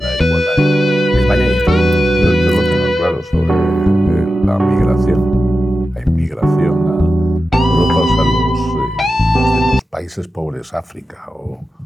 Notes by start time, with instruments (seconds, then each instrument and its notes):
Already playing: fingered electric bass B1, lead electric guitar D5
0.20 fingered electric bass E2, lead electric guitar B4
0.57 fingered electric bass D3, tine electric piano G3 D4 F#4
1.13 fingered electric bass B1
1.67 fingered electric bass E2, tine electric piano G3 D4 F#4, lead electric guitar B4
2.03 fingered electric bass B1
2.23 fingered electric bass E2
3.33 fingered electric bass E2
3.49 tine electric piano G3 D4 F#4
3.86 fingered electric bass G2
4.06 fingered electric bass E2
4.43 fingered electric bass G2
4.60 tine electric piano G3 D4 F#4
4.79 fingered electric bass B1
5.33 fingered electric bass B1
6.07 fingered electric bass E2
6.42 fingered electric bass D3, tine electric piano G3 D4 F#4
7.00 fingered electric bass E2
7.53 fingered electric bass A1, tine electric piano B3 C4 G4, lead electric guitar B5
7.89 fingered electric bass E2
8.09 fingered electric bass A1
9.00 lead electric guitar A5
9.19 fingered electric bass A1
9.35 tine electric piano B3 C4 G4
9.73 fingered electric bass C2